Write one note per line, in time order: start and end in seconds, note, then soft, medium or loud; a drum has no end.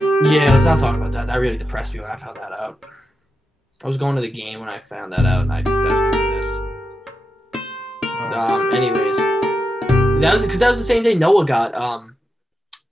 0.00 0.29 G4 medium
0.00 darbuka tek medium
0.25 0.34 A4 medium
0.29 1.55 G4 medium
0.35 0.54 A4 medium
0.47 1.95 G1 medium
0.47 2.32 A#4 medium
0.47 darbuka dum medium
0.94 darbuka tek medium
1.41 darbuka ka soft
2.35 darbuka tek medium
2.83 darbuka tek medium
4.71 darbuka tek medium
5.18 6.65 G1 medium
5.18 darbuka dum medium
5.65 6.91 G4 medium
5.65 darbuka tek medium
5.90 6.19 A4 medium
6.13 7.50 A#4 medium
7.07 darbuka tek medium
7.53 8.60 C5 medium
7.53 darbuka tek medium
8.03 9.16 A#4 medium
8.49 8.79 G4 medium
8.73 9.01 F#4 medium
8.95 9.88 G4 medium
9.18 9.49 A4 medium
9.42 10.56 A#4 medium
9.42 darbuka tek medium
9.82 9.95 F#4 soft
9.89 10.97 G1 medium
9.89 10.97 G4 medium
9.89 darbuka dum medium
10.13 darbuka ka soft
10.36 darbuka tek medium
10.83 darbuka ka soft